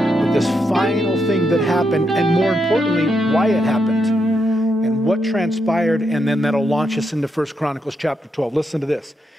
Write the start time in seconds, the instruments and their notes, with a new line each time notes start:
Already playing: tine electric piano A#2 F3 G#3 C4 D4, overdriven electric guitar E4
0.38 tine electric piano A2 G3 B3
0.43 tine electric piano C4 E4
0.76 overdriven electric guitar A4
1.65 overdriven electric guitar G4
2.09 overdriven electric guitar G4
2.41 overdriven electric guitar E4
2.75 overdriven electric guitar D4
3.08 overdriven electric guitar A3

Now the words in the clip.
of this final thing that happened, and more importantly, why it happened and what transpired, and then that'll launch us into 1 Chronicles chapter 12. Listen to this.